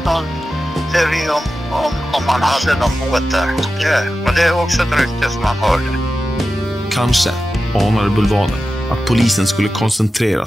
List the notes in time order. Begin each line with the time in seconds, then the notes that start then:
0.05 D#2 D#3 G3 A#3 D#4 A#4, kick, open hi-hat
0.50 D#2 D#3 G3 A#3 D#4 C5
0.75 D#2 D#3 G3 A#3 D#4, snare, open hi-hat
1.21 D#3 G3 A#3 D#4 D5
1.45 A#1 A#2 D3 F3 A#3 D4, kick, open hi-hat
1.92 D2 A#2 D3 F3 A#3 D4, kick
2.17 F2 A#2 D3 F3 A#3 D4, snare
2.39 high tom
2.62 F2 A#2 D3 F3 A#3 D4, mid tom
2.74 floor tom
2.87 C2 C3, kick, crash
3.57 G2 G3, snare, open hi-hat
4.28 F2 F3, kick, open hi-hat
4.73 A#1 A#2, kick
4.98 snare, open hi-hat
5.44 G2 G3, kick
5.68 C2 C3, kick, open hi-hat
6.38 G2 G3, snare, open hi-hat
7.08 F2 F3, kick, open hi-hat
7.54 A#1 A#2, kick
7.79 snare, open hi-hat
8.24 G2 G3, kick
8.48 C2 C3, kick, crash
9.19 G2 G3, snare, open hi-hat